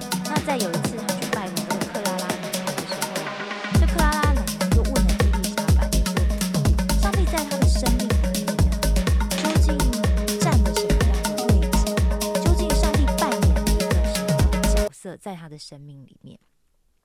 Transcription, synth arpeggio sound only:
0.01 G#3
0.12 F#3
0.25 G#3
0.36 G#3
0.49 F#3
0.60 G#3
0.74 G#3
0.84 G#3
0.98 G#3
1.09 F#3
1.22 G#3
1.33 G#3
1.46 F#3
1.57 G#3
1.70 G#3
1.81 G#3
1.95 G#3
2.05 F#3
2.19 G#3
2.30 G#3
2.43 G#3
2.54 F#3
2.67 G#3
2.78 G#3
2.91 G#3
3.02 G#3
3.16 G#3
3.26 G#3
3.40 G#3
3.51 G#3
3.64 G#3
3.75 G#3
3.88 F#3
3.99 G#3
4.12 G#3
4.23 F#3
4.37 G#3
4.47 G#3
4.61 F#3
4.72 G#3
4.85 G#3
4.96 F#3
5.09 G#3
5.20 G#3
5.33 F#3
5.44 G#3
5.58 G#3
5.68 F#3
5.82 G#3
5.93 G#3
6.06 F#3
6.30 G#3
6.41 F#3
6.54 G#3
6.65 G#3
6.79 F#3
6.89 G#3
7.03 G#3
7.14 F#3
7.27 G#3
7.38 G#3
7.51 F#3
7.62 G#3
7.75 G#3
7.86 F#3
8.00 G#3
8.10 G#3
8.24 F#3
8.35 G#3
8.48 G#3
8.59 F#3
8.72 G#3
8.83 G#3
8.96 F#3
9.07 G#3
9.20 G#3
9.31 F#3
9.45 G#3
9.56 G#3
9.69 F#3
9.80 G#3
9.93 G#3
10.04 F#3
10.17 G#3
10.28 G#3
10.41 F#3
10.52 G#3
10.66 G#3
10.76 G#4
10.90 G#3
11.01 A#3
11.25 G#3
11.38 B3
11.49 G#3
11.62 F#3
11.73 G#3
11.87 G#3
11.97 F#3
12.11 G#3
12.22 G#3
12.35 F#3
12.46 G#3
12.59 G#3
12.70 F#3
12.83 G#3
12.94 G#3
13.08 F#3
13.18 G#3
13.32 G#3
13.43 F#3
13.56 G#3
13.67 G#3
13.80 F#3
13.91 G#3
14.04 G#3
14.15 F#3
14.28 G#3
14.39 G#3
14.53 F#3
14.64 G#3
14.77 G#3

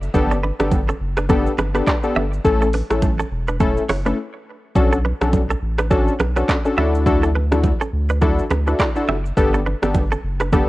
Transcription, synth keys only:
0.14 B3 D4 G4 A4
0.59 B3 D4 G4 A4
1.29 B3 D4 G4 A4
1.75 B3 D4 G4 A4
2.03 B3 D4 G4 A4
2.44 A3 C#4 E4 A4
2.90 A3 C#4 E4 A4
3.60 A3 C#4 E4 A4
4.05 A3 C#4 E4 A4
4.75 C#4 D4 F#4 A4
5.21 C#4 D4 F#4 A4
5.91 C#4 D4 F#4 A4
6.36 C#4 D4 F#4 A4
6.65 C#4 D4 F#4 A4
6.77 D4 E4 F#4 A4
7.06 D4 E4 F#4 A4
7.52 D4 E4 F#4 A4
8.21 D4 E4 F#4 A4
8.67 D4 E4 F#4 A4
8.96 D4 E4 F#4 A4
9.37 B3 D4 G4 A4
9.82 B3 D4 G4 A4
10.52 B3 D4 G4 A4

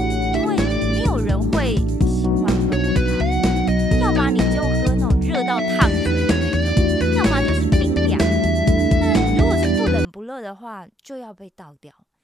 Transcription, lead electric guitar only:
Already playing: F#5
0.35 E5
0.59 D5
2.73 C#5
2.97 B4
3.21 F#5
3.69 D#5
4.16 C#5
4.40 D#5
5.35 F#5
5.59 E5
5.83 D5
6.06 B4
6.30 C#5
6.54 D5
7.02 B4
7.26 C#5
7.49 C#5
7.73 D5
7.97 D5
8.21 E5
9.16 F#5
9.40 E5
9.64 D5
9.88 B4

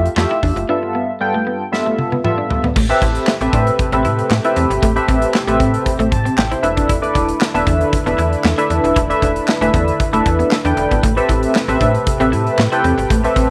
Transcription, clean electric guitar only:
0.17 muted clean electric guitar stroke
0.31 E4
0.43 D4
0.69 D4
0.83 muted clean electric guitar stroke
0.95 B3
1.21 muted clean electric guitar stroke
1.34 A3
1.47 B3
1.86 A3
1.99 muted clean electric guitar stroke
2.12 B3
2.38 D4
2.50 muted clean electric guitar stroke
2.64 B3
2.76 A3
2.90 muted clean electric guitar stroke
3.02 E4
3.28 muted clean electric guitar stroke
3.41 C4
3.53 D4
3.79 muted clean electric guitar stroke
3.93 C4
4.05 E4
4.31 muted clean electric guitar stroke
4.45 E4
4.56 C4
4.82 A3
4.96 muted clean electric guitar stroke
5.08 C4
5.34 muted clean electric guitar stroke
5.47 A3
5.60 C4
5.99 A3
6.12 muted clean electric guitar stroke
6.25 C4
6.52 E4
6.63 muted clean electric guitar stroke
6.77 D4
6.89 E4
7.03 muted clean electric guitar stroke
7.15 D4
7.41 muted clean electric guitar stroke
7.55 B3
7.67 D4
7.93 muted clean electric guitar stroke
8.06 B3
8.19 E4
8.44 muted clean electric guitar stroke
8.58 E4
8.70 D4
8.96 E4
9.10 muted clean electric guitar stroke
9.22 D4
9.48 muted clean electric guitar stroke
9.62 A3
9.74 B3
10.13 A3
10.26 muted clean electric guitar stroke
10.39 B3
10.65 D4
10.77 muted clean electric guitar stroke
10.91 B3
11.03 A3
11.17 muted clean electric guitar stroke
11.29 E4
11.55 muted clean electric guitar stroke
11.69 C4
11.81 D4
12.07 muted clean electric guitar stroke
12.20 C4
12.32 E4
12.59 muted clean electric guitar stroke
12.72 E4
12.84 C4
13.10 A3
13.24 muted clean electric guitar stroke
13.36 C4

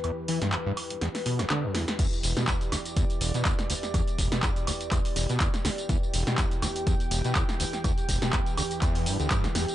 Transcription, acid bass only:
0.04 E2
0.28 E3
0.42 G2
0.53 E2
0.66 G2
1.01 E2
1.26 B2
1.39 E2
1.50 D3
1.64 F#2
1.75 E2
1.99 E2
2.23 E1
2.37 B2
2.48 E2
2.72 D2
2.96 E2
3.21 E1
3.34 B2
3.45 E2
3.70 D2
3.94 E2
4.18 E1
4.32 B2
4.43 E2
4.67 D2
4.92 E2
5.16 E1
5.29 B2
5.40 E2
5.65 D2
5.89 E2
6.14 E1
6.27 B2
6.38 E2
6.62 D2
6.87 E2
7.11 E1
7.25 B2
7.36 E2
7.60 D2
7.84 E2
8.09 E1
8.22 B2
8.33 E2
8.58 D2
8.82 E2
9.06 G2
9.20 D2
9.31 G2
9.44 E1
9.55 E2

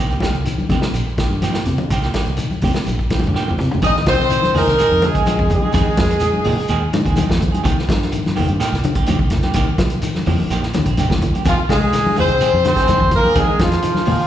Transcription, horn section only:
3.84 D#5
4.08 C5
4.58 A#4
5.06 G#4
5.55 G#4
11.49 F4
11.72 G#4
12.20 C5
12.68 C5
13.15 A#4
13.39 G#4
13.62 F4

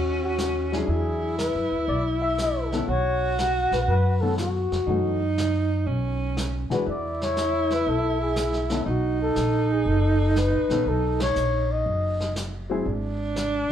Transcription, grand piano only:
0.72 F#3 D4 E4 G#4
2.72 D#3 B3 C#4 A4
4.22 D#3 B3 C#4 A4
4.88 E3 A3 C#4 F#4
6.70 E3 G#3 D4 F#4
8.70 D#3 B3 C#4 A4
10.70 D#3 B3 C#4 A4
12.70 F#3 C4 E4 G#4

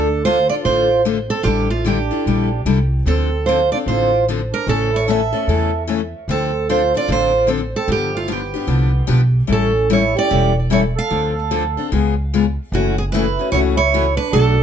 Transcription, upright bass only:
Already playing: D2
0.65 A1
1.45 A1
2.26 A#1
2.65 C2
3.06 D2
3.86 A1
4.67 A1
5.48 E2
6.28 D2
7.08 A1
7.88 G1
8.67 C2
9.09 B1
9.49 A1
10.31 E1
11.11 D2
11.92 C#2
12.72 F#1
13.52 C#2
14.33 B1

